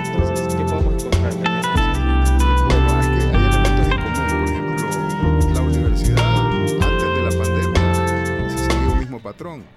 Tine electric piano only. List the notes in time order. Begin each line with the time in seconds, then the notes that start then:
Already playing: F3 E4 G4 A4
0.14 F3 E4
0.18 G4 C5
1.72 C3 B3
1.77 D4 E4
2.66 C3 B3
2.71 D4 G4
4.25 D#3 D4
4.29 F4 G4
5.19 D#3 D4
5.24 F4 A#4
6.33 D#3 D4 F4 G4
6.77 F3 E4
6.82 G4 A4
7.72 F3 E4
7.77 G4 C5